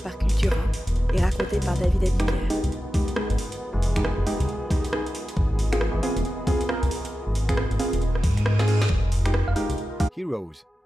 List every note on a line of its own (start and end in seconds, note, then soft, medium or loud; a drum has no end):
0.00 1.83 F4 medium
0.00 1.84 A#4 medium
0.00 1.84 D#5 medium
0.21 0.60 G#1 medium
0.29 open hi-hat medium
0.43 finger snap medium
0.43 kick medium
0.43 closed hi-hat medium
0.51 cross-stick loud
0.65 0.72 G#1 loud
0.74 open hi-hat loud
0.87 1.19 D#1 medium
0.87 closed hi-hat medium
0.96 closed hi-hat soft
1.09 cross-stick medium
1.18 1.28 F1 medium
1.18 kick loud
1.18 open hi-hat medium
1.31 closed hi-hat medium
1.40 cross-stick loud
1.53 1.60 C2 medium
1.53 closed hi-hat soft
1.62 1.80 C2 medium
1.62 open hi-hat medium
1.76 closed hi-hat medium
1.84 2.36 F1 medium
1.84 10.10 F4 medium
1.84 kick loud
2.06 10.10 A#4 medium
2.06 10.10 D#5 medium
2.06 open hi-hat medium
2.20 2.25 G#3 medium
2.20 2.25 D#4 medium
2.20 2.25 G4 medium
2.20 finger snap medium
2.20 cross-stick medium
2.20 closed hi-hat medium
2.28 cross-stick loud
2.42 2.48 F1 loud
2.50 2.59 G#3 medium
2.50 2.59 D#4 medium
2.50 2.59 G4 medium
2.50 open hi-hat loud
2.64 2.70 C2 medium
2.64 closed hi-hat medium
2.72 closed hi-hat soft
2.94 3.08 G#3 medium
2.94 3.08 D#4 medium
2.94 3.08 G4 medium
2.94 kick loud
2.94 open hi-hat loud
3.08 closed hi-hat medium
3.16 3.25 G#3 medium
3.16 3.25 D#4 medium
3.16 3.25 G#4 medium
3.16 cross-stick loud
3.30 3.36 G#1 medium
3.30 closed hi-hat medium
3.38 open hi-hat loud
3.52 closed hi-hat medium
3.74 4.13 F1 medium
3.82 open hi-hat loud
3.96 4.01 G#3 medium
3.96 4.01 D#4 medium
3.96 4.01 G4 medium
3.96 finger snap medium
3.96 kick medium
3.96 closed hi-hat medium
4.05 cross-stick loud
4.18 4.24 F1 loud
4.27 4.35 G#3 medium
4.27 4.35 D#4 medium
4.27 4.35 G4 medium
4.27 open hi-hat loud
4.40 4.47 C2 medium
4.40 closed hi-hat medium
4.49 closed hi-hat soft
4.71 4.85 G#3 medium
4.71 4.85 D#4 medium
4.71 4.85 G4 loud
4.71 kick loud
4.71 open hi-hat loud
4.84 closed hi-hat medium
4.93 5.02 G#3 medium
4.93 5.01 D#4 medium
4.93 5.01 G#4 medium
4.93 cross-stick loud
5.07 closed hi-hat medium
5.15 open hi-hat loud
5.29 closed hi-hat medium
5.37 5.89 G#1 loud
5.37 kick loud
5.59 open hi-hat loud
5.72 5.78 C4 medium
5.72 5.78 F4 medium
5.72 5.78 G#4 medium
5.72 finger snap medium
5.72 cross-stick medium
5.72 closed hi-hat medium
5.81 cross-stick loud
5.95 6.01 G#1 loud
6.03 6.12 C4 medium
6.03 6.12 F4 medium
6.03 6.12 G#4 medium
6.03 open hi-hat loud
6.17 6.23 D#1 medium
6.17 closed hi-hat medium
6.25 closed hi-hat soft
6.47 6.61 C4 medium
6.47 6.61 F4 medium
6.47 6.61 G#4 loud
6.47 kick loud
6.47 open hi-hat loud
6.61 closed hi-hat medium
6.69 6.78 C4 medium
6.69 6.78 F4 medium
6.69 6.78 A#4 medium
6.69 cross-stick loud
6.83 6.89 C2 medium
6.83 closed hi-hat medium
6.91 open hi-hat loud
7.05 closed hi-hat medium
7.27 7.66 G#1 medium
7.35 open hi-hat loud
7.49 7.54 C4 medium
7.49 7.54 F4 medium
7.49 7.54 G#4 medium
7.49 finger snap medium
7.49 kick medium
7.49 closed hi-hat medium
7.57 cross-stick loud
7.71 7.77 G#1 loud
7.71 closed hi-hat soft
7.79 7.88 C4 medium
7.79 7.88 F4 medium
7.79 7.88 G#4 medium
7.79 open hi-hat loud
7.93 8.25 D#1 medium
7.93 closed hi-hat medium
8.02 closed hi-hat soft
8.02 reverse cymbal medium
8.15 cross-stick medium
8.23 8.87 G#2 medium
8.23 kick loud
8.23 open hi-hat loud
8.37 finger snap soft
8.37 closed hi-hat medium
8.46 cross-stick loud
8.59 8.65 C4 medium
8.59 8.65 F4 medium
8.59 8.65 G#4 loud
8.59 snare medium
8.59 closed hi-hat medium
8.68 8.76 C4 medium
8.68 8.76 F4 medium
8.68 8.76 G#4 loud
8.68 open hi-hat loud
8.81 snare medium
8.81 closed hi-hat medium
8.90 9.42 F1 loud
8.90 kick loud
9.12 open hi-hat loud
9.25 9.31 G#3 medium
9.25 9.31 D#4 medium
9.25 9.31 G4 medium
9.25 finger snap medium
9.25 cross-stick medium
9.25 closed hi-hat medium
9.34 cross-stick loud
9.48 9.54 F1 loud
9.48 9.53 F5 medium
9.56 9.65 G#3 medium
9.56 9.65 D#4 medium
9.56 9.65 G4 medium
9.56 9.65 F5 medium
9.56 open hi-hat loud
9.70 9.76 C2 loud
9.70 closed hi-hat medium
9.78 closed hi-hat soft
10.00 10.10 G#3 medium
10.00 10.10 D#4 medium
10.00 10.10 G4 loud
10.00 10.09 F5 medium
10.00 kick loud
10.00 open hi-hat loud